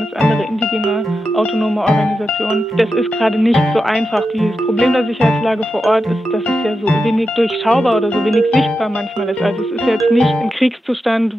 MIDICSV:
0, 0, Header, 1, 4, 480
1, 0, Start_track
1, 0, Tempo, 416667
1, 725, Time_signature, 4, 2, 24, 8
1, 12116, End_track
2, 0, Start_track
2, 0, Title_t, "Clean electric guitar"
2, 0, Program_c, 0, 27
2, 240, Note_on_c, 0, 81, 80
2, 555, Note_off_c, 0, 81, 0
2, 717, Note_on_c, 0, 77, 83
2, 1034, Note_off_c, 0, 77, 0
2, 1674, Note_on_c, 0, 77, 61
2, 1993, Note_off_c, 0, 77, 0
2, 2163, Note_on_c, 0, 79, 88
2, 2476, Note_off_c, 0, 79, 0
2, 2636, Note_on_c, 0, 77, 76
2, 2953, Note_off_c, 0, 77, 0
2, 3600, Note_on_c, 0, 77, 56
2, 3915, Note_off_c, 0, 77, 0
2, 4080, Note_on_c, 0, 79, 74
2, 4395, Note_off_c, 0, 79, 0
2, 4553, Note_on_c, 0, 77, 69
2, 4872, Note_off_c, 0, 77, 0
2, 5518, Note_on_c, 0, 77, 54
2, 5834, Note_off_c, 0, 77, 0
2, 6005, Note_on_c, 0, 81, 74
2, 6316, Note_off_c, 0, 81, 0
2, 6484, Note_on_c, 0, 77, 67
2, 6796, Note_off_c, 0, 77, 0
2, 7442, Note_on_c, 0, 77, 51
2, 7756, Note_off_c, 0, 77, 0
2, 7919, Note_on_c, 0, 81, 74
2, 8234, Note_off_c, 0, 81, 0
2, 8387, Note_on_c, 0, 77, 61
2, 8710, Note_off_c, 0, 77, 0
2, 8883, Note_on_c, 0, 70, 57
2, 9196, Note_off_c, 0, 70, 0
2, 9354, Note_on_c, 0, 77, 51
2, 9673, Note_off_c, 0, 77, 0
2, 9832, Note_on_c, 0, 79, 74
2, 10152, Note_off_c, 0, 79, 0
2, 10313, Note_on_c, 0, 77, 57
2, 10632, Note_off_c, 0, 77, 0
2, 10796, Note_on_c, 0, 70, 48
2, 11113, Note_off_c, 0, 70, 0
2, 11273, Note_on_c, 0, 77, 48
2, 11592, Note_off_c, 0, 77, 0
2, 11754, Note_on_c, 0, 79, 65
2, 12073, Note_off_c, 0, 79, 0
2, 12116, End_track
3, 0, Start_track
3, 0, Title_t, "Marimba"
3, 0, Program_c, 1, 12
3, 966, Note_on_c, 1, 67, 64
3, 1277, Note_off_c, 1, 67, 0
3, 1447, Note_on_c, 1, 65, 58
3, 1757, Note_off_c, 1, 65, 0
3, 2884, Note_on_c, 1, 67, 60
3, 3196, Note_off_c, 1, 67, 0
3, 3361, Note_on_c, 1, 65, 60
3, 3675, Note_off_c, 1, 65, 0
3, 4806, Note_on_c, 1, 69, 61
3, 5117, Note_off_c, 1, 69, 0
3, 5285, Note_on_c, 1, 65, 61
3, 5596, Note_off_c, 1, 65, 0
3, 6727, Note_on_c, 1, 69, 58
3, 7037, Note_off_c, 1, 69, 0
3, 7204, Note_on_c, 1, 65, 53
3, 7516, Note_off_c, 1, 65, 0
3, 8641, Note_on_c, 1, 67, 51
3, 8955, Note_off_c, 1, 67, 0
3, 9122, Note_on_c, 1, 65, 53
3, 9435, Note_off_c, 1, 65, 0
3, 9600, Note_on_c, 1, 70, 66
3, 9915, Note_off_c, 1, 70, 0
3, 10559, Note_on_c, 1, 67, 53
3, 10874, Note_off_c, 1, 67, 0
3, 11041, Note_on_c, 1, 65, 46
3, 11355, Note_off_c, 1, 65, 0
3, 11522, Note_on_c, 1, 70, 64
3, 11836, Note_off_c, 1, 70, 0
3, 12116, End_track
4, 0, Start_track
4, 0, Title_t, "Cello"
4, 0, Program_c, 2, 42
4, 236, Note_on_c, 2, 50, 83
4, 419, Note_off_c, 2, 50, 0
4, 1206, Note_on_c, 2, 53, 58
4, 1385, Note_off_c, 2, 53, 0
4, 2156, Note_on_c, 2, 50, 83
4, 2339, Note_off_c, 2, 50, 0
4, 3124, Note_on_c, 2, 53, 52
4, 3304, Note_off_c, 2, 53, 0
4, 4084, Note_on_c, 2, 50, 85
4, 4264, Note_off_c, 2, 50, 0
4, 5048, Note_on_c, 2, 53, 53
4, 5227, Note_off_c, 2, 53, 0
4, 5526, Note_on_c, 2, 60, 66
4, 5705, Note_off_c, 2, 60, 0
4, 6007, Note_on_c, 2, 50, 79
4, 6186, Note_off_c, 2, 50, 0
4, 6965, Note_on_c, 2, 53, 56
4, 7145, Note_off_c, 2, 53, 0
4, 7448, Note_on_c, 2, 60, 59
4, 7627, Note_off_c, 2, 60, 0
4, 7927, Note_on_c, 2, 50, 72
4, 8106, Note_off_c, 2, 50, 0
4, 8890, Note_on_c, 2, 53, 51
4, 9068, Note_off_c, 2, 53, 0
4, 9366, Note_on_c, 2, 60, 51
4, 9545, Note_off_c, 2, 60, 0
4, 9842, Note_on_c, 2, 50, 63
4, 10023, Note_off_c, 2, 50, 0
4, 10808, Note_on_c, 2, 53, 47
4, 10987, Note_off_c, 2, 53, 0
4, 11294, Note_on_c, 2, 60, 51
4, 11470, Note_off_c, 2, 60, 0
4, 11766, Note_on_c, 2, 50, 69
4, 11945, Note_off_c, 2, 50, 0
4, 12116, End_track
0, 0, End_of_file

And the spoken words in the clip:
es andere indigene, autonome Organisationen. Das ist gerade nicht so einfach. Das Problem der Sicherheitslage vor Ort ist, dass es ja so wenig durchschaubar oder so wenig sichtbar manchmal ist. Also es ist jetzt nicht ein Kriegszustand,